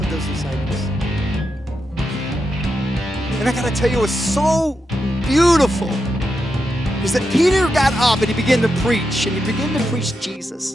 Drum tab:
CC |----------------|----------------|----------------|x---------------|
RD |----------------|----------------|----------------|--x-x-x-x-x-x-x-|
SD |----o-----------|----o-----------|----o-------o---|-oo-o-------o---|
T2 |------o---------|------o---------|------o-o-o----o|----------------|
FT |o--o--ooo-o---o-|o--o--ooo-o---o-|oo-o-oooo-o---o-|----------------|
BD |o-----o-----o---|o-o-----o-------|o-----o---o---o-|o-----o---------|